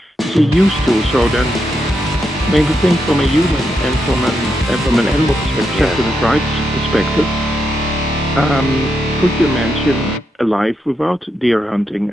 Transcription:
0.19 snare medium
0.37 mid tom medium
0.52 0.65 D1 medium
0.52 0.69 D2 medium
0.52 0.69 A2 medium
0.52 0.67 D3 medium
0.52 kick loud
0.52 open hi-hat medium
0.68 0.83 D1 medium
0.68 0.84 D2 medium
0.68 0.85 A2 medium
0.68 0.86 D3 medium
0.68 open hi-hat medium
0.79 kick medium
0.86 1.00 D1 medium
0.86 1.03 D2 medium
0.86 1.03 A2 medium
0.86 1.02 D3 medium
0.86 snare loud
0.86 open hi-hat medium
1.03 1.17 D1 medium
1.03 1.18 D2 medium
1.03 1.19 A2 medium
1.03 1.20 D3 medium
1.03 kick medium
1.03 open hi-hat medium
1.20 1.34 D1 medium
1.20 1.37 D2 medium
1.20 1.36 A2 loud
1.20 1.36 D3 loud
1.20 kick loud
1.20 open hi-hat medium
1.37 1.51 D1 medium
1.37 1.53 D2 medium
1.37 1.54 A2 medium
1.37 1.54 D3 medium
1.37 kick medium
1.37 open hi-hat medium
1.54 1.68 D1 medium
1.54 1.71 D2 medium
1.54 1.71 A2 medium
1.54 1.70 D3 medium
1.54 snare loud
1.54 open hi-hat medium
1.71 1.85 D1 medium
1.71 1.88 D2 medium
1.71 1.88 A2 medium
1.71 1.88 D3 medium
1.71 open hi-hat medium
1.88 2.02 G1 medium
1.88 2.05 G2 medium
1.88 2.05 D3 medium
1.88 2.04 G3 medium
1.88 kick loud
1.88 open hi-hat medium
2.05 2.18 G1 medium
2.05 2.21 G2 medium
2.05 2.22 D3 medium
2.05 2.23 G3 medium
2.05 open hi-hat medium
2.14 kick medium
2.22 2.36 G1 medium
2.22 2.39 G2 medium
2.22 2.39 D3 medium
2.22 2.38 G3 medium
2.22 snare loud
2.22 open hi-hat medium
2.39 2.53 G1 medium
2.39 2.55 G2 medium
2.39 2.56 D3 medium
2.39 2.57 G3 medium
2.39 kick medium
2.39 open hi-hat soft
2.56 2.70 G1 medium
2.56 2.74 G2 medium
2.56 2.73 D3 loud
2.56 2.73 G3 loud
2.56 kick loud
2.56 open hi-hat medium
2.74 2.87 G1 medium
2.74 2.90 G2 medium
2.74 2.91 D3 medium
2.74 2.91 G3 medium
2.74 kick medium
2.74 open hi-hat medium
2.91 3.04 E1 medium
2.91 3.08 G2 medium
2.91 3.07 D3 medium
2.91 3.06 G3 medium
2.91 snare loud
2.91 open hi-hat medium
3.08 3.21 G1 medium
3.08 3.25 G2 medium
3.08 3.24 D3 medium
3.08 3.24 G3 loud
3.08 open hi-hat medium
3.25 3.38 F1 medium
3.25 3.42 F2 medium
3.25 3.42 C3 medium
3.25 3.41 F3 loud
3.25 kick loud
3.25 open hi-hat medium
3.42 3.55 F1 medium
3.42 3.59 F2 medium
3.42 3.59 C3 medium
3.42 3.60 F3 medium
3.42 open hi-hat medium
3.51 kick medium
3.59 3.72 F1 medium
3.59 3.76 F2 medium
3.59 3.76 C3 medium
3.59 3.75 F3 medium
3.59 snare loud
3.59 open hi-hat medium
3.76 3.89 F1 medium
3.76 3.92 F2 medium
3.76 3.93 C3 medium
3.76 3.93 F3 medium
3.76 kick medium
3.76 open hi-hat medium
3.93 4.06 F1 medium
3.93 4.11 F2 medium
3.93 4.11 C3 loud
3.93 4.10 F3 loud
3.93 kick loud
3.93 open hi-hat medium
4.10 4.23 F1 medium
4.10 4.26 F2 medium
4.10 4.27 C3 medium
4.10 4.27 F3 medium
4.10 kick medium
4.10 open hi-hat medium
4.27 4.39 F1 medium
4.27 4.43 F2 medium
4.27 4.43 C3 medium
4.27 4.43 F3 medium
4.27 snare loud
4.27 open hi-hat medium
4.44 4.57 F1 medium
4.44 4.60 F2 medium
4.44 4.59 C3 medium
4.44 4.60 F3 medium
4.44 open hi-hat medium
4.60 4.74 C2 medium
4.60 4.78 C3 medium
4.60 4.78 G3 medium
4.60 4.77 C4 loud
4.60 kick loud
4.60 open hi-hat medium
4.78 4.91 C2 medium
4.78 4.94 C3 medium
4.78 4.95 G3 medium
4.78 4.95 C4 medium
4.78 open hi-hat medium
4.86 kick medium
4.94 5.08 C2 medium
4.94 5.11 C3 medium
4.94 5.11 G3 medium
4.94 5.10 C4 medium
4.94 snare loud
4.94 open hi-hat medium
5.11 5.24 C2 medium
5.11 5.26 C3 medium
5.11 5.27 G3 medium
5.11 5.27 C4 medium
5.11 kick medium
5.11 open hi-hat medium
5.27 5.41 C2 medium
5.27 5.45 C3 loud
5.27 5.44 G3 loud
5.27 5.44 C4 loud
5.27 kick loud
5.27 open hi-hat medium
5.45 5.57 C2 medium
5.45 5.61 C3 medium
5.45 5.61 G3 medium
5.45 5.61 C4 medium
5.45 kick medium
5.45 open hi-hat medium
5.62 5.75 A1 medium
5.62 5.78 C3 medium
5.62 5.79 G3 medium
5.62 5.79 C4 medium
5.62 snare loud
5.62 open hi-hat medium
5.78 10.11 D1 medium
5.78 10.14 D2 medium
5.78 10.15 A2 medium
5.78 kick loud
5.78 crash medium
5.82 10.16 D3 loud

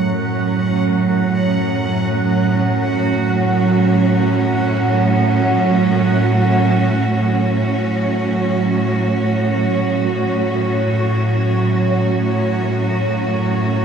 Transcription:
0.00 7.21 F#2 medium
0.00 13.85 A2 medium
0.00 7.21 F#3 medium
0.00 7.27 F#5 medium
0.07 13.85 C#4 medium
0.52 13.85 F#3 medium
2.90 13.85 F#4 medium
7.22 13.85 F#2 medium
7.22 13.85 F#3 medium
7.22 13.85 C#5 medium

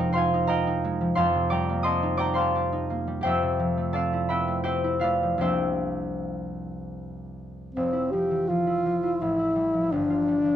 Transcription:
0.00 1.16 F2 medium
0.00 1.23 C3 medium
0.00 1.00 F3 soft
0.00 0.83 G#3 medium
0.00 1.84 C4 medium
0.00 0.32 D#4 medium
0.00 1.22 G#4 medium
0.00 0.47 A#4 medium
0.00 1.22 D5 medium
0.00 0.47 D#5 medium
0.00 0.14 F5 medium
0.00 0.47 G5 medium
0.00 0.14 G#5 medium
0.00 0.40 A#5 medium
0.13 0.49 F4 medium
0.13 1.15 C5 medium
0.13 1.15 F5 medium
0.13 1.14 C6 medium
0.17 1.22 G#5 medium
0.34 0.66 D#4 medium
0.47 1.22 F4 medium
0.47 2.36 A#4 medium
0.47 1.83 D#5 medium
0.47 1.50 G5 medium
0.47 1.50 A#5 medium
0.67 2.01 D#4 medium
0.84 1.22 G#3 medium
1.01 1.22 F3 medium
1.15 3.24 F2 medium
1.15 2.33 C5 medium
1.15 2.35 F5 medium
1.15 1.83 A5 medium
1.15 1.83 C6 loud
1.35 3.27 C3 medium
1.50 3.06 G3 medium
1.50 2.17 D5 medium
1.50 2.18 G5 medium
1.50 2.17 A#5 medium
1.50 2.10 D6 medium
1.69 2.89 A#3 soft
1.83 3.94 C4 soft
1.83 3.26 D#5 medium
1.83 2.35 A5 medium
1.83 2.34 C6 medium
1.83 3.25 D#6 medium
2.03 2.71 D#4 medium
2.17 2.54 G4 medium
2.17 3.26 D5 medium
2.17 3.22 G5 medium
2.17 3.26 A#5 medium
2.17 2.49 D6 loud
2.34 3.27 A#4 medium
2.34 3.23 C5 medium
2.34 3.93 F5 medium
2.34 6.25 C6 medium
2.38 3.92 A5 medium
2.55 3.21 G4 medium
2.72 3.27 D#4 medium
2.90 3.27 A#3 medium
3.07 6.97 G3 soft
3.21 5.45 F2 medium
3.21 4.63 G4 medium
3.21 4.63 C5 medium
3.21 4.29 G5 loud
3.27 4.29 E5 medium
3.43 5.45 C3 soft
3.60 5.21 F3 medium
3.77 4.47 A3 soft
3.93 4.29 C4 soft
3.93 5.45 A4 medium
3.93 5.00 D5 medium
3.93 5.00 F5 medium
3.93 5.44 A5 medium
4.13 4.83 E4 soft
4.29 4.65 C4 soft
4.29 5.00 B4 medium
4.29 4.63 E5 medium
4.29 4.62 G5 medium
4.29 5.44 B5 medium
4.48 5.01 A3 soft
4.64 5.39 C4 soft
4.64 5.40 G4 medium
4.64 5.40 C5 medium
4.64 5.40 E5 medium
4.64 5.39 G5 medium
4.84 5.45 E4 soft
4.99 5.45 A3 soft
4.99 8.89 F4 medium
4.99 5.44 B4 medium
4.99 8.91 F5 medium
5.04 7.77 D5 medium
5.23 5.37 F3 soft
5.38 7.76 C2 soft
5.38 8.12 F3 soft
5.38 7.77 A#3 soft
5.38 9.30 C4 soft
5.38 7.78 D4 soft
5.38 7.78 G4 medium
5.38 9.31 C5 medium
5.38 7.77 G5 medium
5.42 9.32 E5 medium
7.75 9.25 F1 soft
7.75 8.13 C4 medium
7.93 8.66 E4 soft
8.11 8.48 F3 soft
8.11 8.50 G4 medium
8.31 8.62 E3 soft
8.48 8.84 F3 soft
8.48 9.23 F4 medium
8.67 9.02 E4 soft
8.86 9.24 F3 soft
9.03 9.38 E4 soft
9.21 9.95 A1 soft
9.21 9.94 E4 medium
9.39 9.95 E4 soft
9.56 10.27 G3 soft
9.73 10.04 F3 soft
9.92 10.56 G1 soft
9.92 10.56 D4 medium
10.10 10.56 F4 soft
10.28 10.56 G3 soft
10.44 10.56 F3 soft

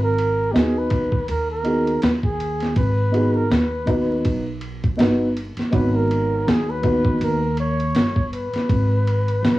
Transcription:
0.00 0.51 G#1 medium
0.00 0.53 A#4 medium
0.18 ride soft
0.52 1.25 D#2 medium
0.52 1.08 B3 medium
0.52 1.08 D#4 medium
0.52 1.09 F#4 medium
0.52 0.57 G4 medium
0.52 0.80 G#4 medium
0.52 1.09 B4 medium
0.56 snare loud
0.56 hi-hat pedal soft
0.56 ride medium
0.78 1.30 B4 medium
0.90 kick medium
0.90 ride medium
1.12 kick medium
1.28 1.99 D#2 medium
1.28 1.49 A#4 medium
1.28 ride medium
1.51 2.00 A#4 medium
1.63 1.92 B3 soft
1.63 1.93 D#4 soft
1.63 1.93 F#4 soft
1.63 1.94 G#4 medium
1.63 ride soft
1.87 ride soft
2.02 2.73 D#2 medium
2.02 2.13 B4 loud
2.02 snare medium
2.02 hi-hat pedal soft
2.02 ride medium
2.23 2.73 G#4 medium
2.23 kick medium
2.40 ride medium
2.60 snare soft
2.60 ride soft
2.76 3.47 G#1 medium
2.76 3.37 B4 loud
2.76 kick loud
2.76 ride medium
3.12 3.40 B3 medium
3.12 3.41 D#4 medium
3.12 3.41 F#4 medium
3.12 3.42 G#4 medium
3.12 ride soft
3.36 3.52 A#4 medium
3.50 4.21 D#2 medium
3.50 4.25 B4 medium
3.50 snare loud
3.50 hi-hat pedal soft
3.50 ride medium
3.85 4.41 B3 medium
3.85 4.41 D#4 medium
3.85 4.42 F#4 medium
3.85 4.43 B4 medium
3.85 kick medium
3.85 ride medium
4.25 4.96 B1 medium
4.25 kick medium
4.25 ride medium
4.61 ride soft
4.84 kick medium
4.84 ride soft
4.97 5.55 G1 medium
4.97 5.25 B3 medium
4.97 5.26 D#4 medium
4.97 5.26 F#4 medium
4.97 5.27 B4 medium
4.97 snare medium
4.97 hi-hat pedal soft
4.97 ride medium
5.37 ride medium
5.57 muted upright bass stroke soft
5.57 snare soft
5.57 ride soft
5.70 6.43 G#1 loud
5.70 6.77 B3 medium
5.70 6.77 D#4 medium
5.70 6.78 F#4 medium
5.70 5.97 B4 loud
5.70 6.78 C#5 medium
5.70 kick loud
5.70 ride medium
5.95 6.51 A#4 medium
6.11 ride soft
6.47 7.18 D#2 medium
6.47 6.72 G#4 medium
6.47 snare loud
6.47 hi-hat pedal soft
6.47 ride medium
6.70 7.26 B4 loud
6.82 7.37 B3 medium
6.82 7.38 D#4 soft
6.82 7.38 F#4 medium
6.82 7.39 B4 medium
6.82 kick medium
6.82 ride medium
7.05 kick medium
7.21 7.91 D#2 loud
7.21 7.59 A#4 medium
7.21 ride medium
7.57 8.29 C#5 loud
7.57 ride medium
7.80 ride soft
7.95 8.51 G1 medium
7.95 snare medium
7.95 hi-hat pedal medium
7.95 ride medium
8.16 kick medium
8.33 9.59 B4 medium
8.33 ride soft
8.53 muted upright bass stroke soft
8.53 snare soft
8.53 ride soft
8.69 9.40 G#1 loud
8.69 kick loud
8.69 ride medium
9.07 ride medium
9.28 ride soft
9.43 9.59 B1 medium
9.43 snare loud
9.43 hi-hat pedal soft
9.43 ride medium

